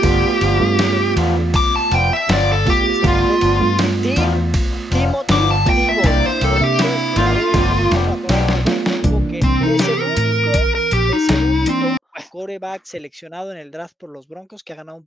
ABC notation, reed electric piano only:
X:1
M:4/4
L:1/16
Q:1/4=80
K:Gdor
V:1 name="Reed electric piano"
[A,=B,F]3 [A,B,F]6- [A,B,F] z4 [A,B,F]2 | [A,=B,F]3 [A,B,F]6- [A,B,F] z4 [A,B,F]2 | [B,DE]3 [B,De]4- [B,De] [A,=B,F]6 [A,B,F]2 | [E,B,D]3 [E,CB]6- [E,CB] z4 [E,B,D]2 |]